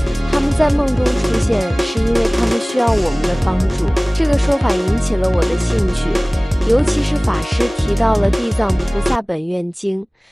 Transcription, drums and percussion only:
0.06 snare
0.15 closed hi-hat, shaker
0.33 snare, closed hi-hat, shaker
0.43 snare, closed hi-hat
0.51 kick, closed hi-hat, shaker
0.62 snare
0.70 kick, closed hi-hat, shaker
0.87 closed hi-hat, shaker
0.97 kick
1.06 snare, open hi-hat, shaker
1.16 snare
1.24 snare, closed hi-hat, shaker
1.34 snare, closed hi-hat
1.42 kick, closed hi-hat, shaker
1.52 snare
1.61 closed hi-hat, shaker
1.70 kick
1.79 snare, closed hi-hat, open hi-hat
1.88 snare, closed hi-hat
1.97 kick, closed hi-hat, shaker
2.07 closed hi-hat
2.15 snare, closed hi-hat, shaker
2.25 snare, closed hi-hat
2.33 snare, closed hi-hat, shaker
2.38 snare, closed hi-hat
2.43 snare, closed hi-hat
2.47 snare, closed hi-hat
2.51 snare, closed hi-hat, shaker
2.60 snare, shaker
2.69 snare, closed hi-hat
2.79 snare, shaker
2.87 kick, closed hi-hat, crash
2.97 snare
3.06 closed hi-hat
3.24 snare, closed hi-hat
3.34 snare
3.42 kick, closed hi-hat
3.60 kick, closed hi-hat
3.70 snare
3.78 closed hi-hat
3.88 kick
3.97 snare, open hi-hat
4.06 snare
4.15 closed hi-hat
4.25 closed hi-hat
4.33 kick, closed hi-hat
4.43 snare
4.52 closed hi-hat
4.61 kick
4.70 snare, closed hi-hat
4.79 snare
4.88 kick, closed hi-hat
4.98 closed hi-hat
5.06 closed hi-hat
5.24 closed hi-hat
5.34 kick
5.42 snare, closed hi-hat
5.52 snare
5.60 snare, closed hi-hat
5.70 snare
5.79 kick, closed hi-hat
5.88 snare
5.97 closed hi-hat
6.15 snare, closed hi-hat
6.25 snare
6.33 kick, closed hi-hat
6.51 kick, closed hi-hat
6.61 snare
6.70 closed hi-hat
6.79 kick
6.88 snare, open hi-hat
6.97 snare
7.06 closed hi-hat
7.16 closed hi-hat
7.24 kick, closed hi-hat
7.34 snare
7.42 closed hi-hat
7.52 kick
7.60 snare, closed hi-hat
7.70 snare
7.79 kick, closed hi-hat
7.88 closed hi-hat
7.97 closed hi-hat
8.15 closed hi-hat
8.25 kick
8.33 snare, closed hi-hat
8.43 snare
8.51 kick, closed hi-hat
8.70 kick, closed hi-hat
8.79 snare
8.88 closed hi-hat
9.06 snare, closed hi-hat

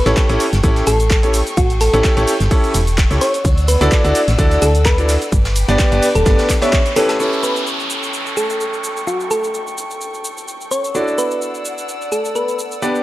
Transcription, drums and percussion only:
0.06 snare, closed hi-hat, shaker
0.17 kick, snare, clap, closed hi-hat, ride, shaker
0.29 closed hi-hat, shaker
0.40 open hi-hat, ride, shaker
0.53 snare, closed hi-hat, shaker
0.64 kick, closed hi-hat, ride, shaker
0.76 snare, closed hi-hat, shaker
0.87 open hi-hat, ride, shaker
1.00 closed hi-hat, shaker
1.10 kick, snare, clap, closed hi-hat, ride, shaker
1.23 closed hi-hat, ride, shaker
1.34 open hi-hat, ride, shaker
1.47 closed hi-hat, shaker
1.57 kick, closed hi-hat, ride, shaker
1.70 closed hi-hat, shaker
1.81 snare, open hi-hat, ride, shaker
1.94 closed hi-hat, shaker
2.04 kick, snare, clap, closed hi-hat, ride, shaker
2.17 closed hi-hat, shaker
2.28 open hi-hat, ride, shaker
2.40 snare, closed hi-hat, shaker
2.51 kick, closed hi-hat, open hi-hat, shaker
2.64 closed hi-hat, ride, shaker
2.74 open hi-hat, ride, shaker
2.87 closed hi-hat, shaker
2.98 kick, snare, clap, closed hi-hat, ride, shaker
3.11 snare, closed hi-hat, shaker
3.21 snare, open hi-hat, ride, shaker
3.34 closed hi-hat, shaker
3.45 kick, closed hi-hat, ride, shaker
3.58 closed hi-hat, shaker
3.68 open hi-hat, ride, shaker
3.81 snare, closed hi-hat, shaker
3.91 kick, snare, clap, closed hi-hat, ride, shaker
4.04 closed hi-hat, shaker
4.15 open hi-hat, ride, shaker
4.28 snare, closed hi-hat, shaker
4.38 kick, closed hi-hat, ride, shaker
4.51 snare, closed hi-hat, shaker
4.62 open hi-hat, ride, shaker
4.75 closed hi-hat, shaker
4.85 kick, snare, clap, closed hi-hat, ride, shaker
4.98 closed hi-hat, ride, shaker
5.09 snare, open hi-hat, ride, shaker
5.22 closed hi-hat, shaker
5.32 kick, closed hi-hat, ride, shaker
5.45 snare, closed hi-hat, ride, shaker
5.56 open hi-hat, shaker
5.69 closed hi-hat, ride, shaker
5.79 kick, snare, clap, closed hi-hat, ride, shaker
5.92 closed hi-hat, shaker
6.03 open hi-hat, ride, shaker
6.15 closed hi-hat, shaker
6.25 kick, snare, closed hi-hat, ride, shaker
6.39 snare, closed hi-hat, ride, shaker
6.49 kick, snare, clap, open hi-hat, ride, shaker
6.61 snare, closed hi-hat, ride, shaker
6.73 kick, snare, clap, closed hi-hat, ride, shaker
6.86 closed hi-hat, ride, shaker
6.96 open hi-hat, ride, shaker
7.09 snare, closed hi-hat, ride, shaker
7.20 shaker
7.33 shaker
7.43 shaker
7.56 shaker
7.67 shaker
7.80 shaker
7.90 shaker
8.03 shaker
8.14 shaker
8.26 shaker
8.37 shaker
8.50 shaker
8.61 shaker
8.73 shaker
8.84 shaker
8.97 shaker
9.07 shaker
9.20 shaker
9.31 shaker
9.44 shaker
9.54 shaker
9.67 shaker
9.78 shaker
9.91 shaker
10.01 shaker
10.14 shaker
10.25 shaker
10.37 shaker
10.48 shaker
10.61 shaker
10.72 shaker
10.84 shaker
10.95 shaker
11.08 shaker
11.18 shaker
11.31 shaker
11.42 shaker
11.55 shaker
11.65 shaker
11.78 shaker
11.89 shaker
12.01 shaker
12.12 shaker
12.25 shaker
12.36 shaker
12.48 shaker
12.59 shaker
12.72 shaker
12.82 shaker
12.95 shaker

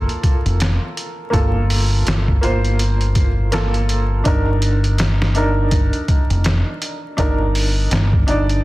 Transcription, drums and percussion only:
0.09 closed hi-hat
0.23 kick, closed hi-hat
0.46 closed hi-hat
0.60 snare, closed hi-hat
0.97 closed hi-hat
1.33 kick, closed hi-hat
1.70 open hi-hat
2.07 snare, closed hi-hat
2.28 kick
2.43 closed hi-hat
2.65 closed hi-hat
2.79 closed hi-hat
3.01 closed hi-hat
3.15 kick, closed hi-hat
3.52 snare, closed hi-hat
3.74 closed hi-hat
3.89 closed hi-hat
4.25 kick, closed hi-hat
4.62 closed hi-hat
4.84 closed hi-hat
4.98 snare, closed hi-hat
5.22 snare
5.35 closed hi-hat
5.71 kick, closed hi-hat
5.93 closed hi-hat
6.08 kick, closed hi-hat
6.30 closed hi-hat
6.44 snare, closed hi-hat
6.82 closed hi-hat
7.18 kick, closed hi-hat
7.55 open hi-hat
7.91 snare, closed hi-hat
8.13 kick
8.28 closed hi-hat
8.49 closed hi-hat

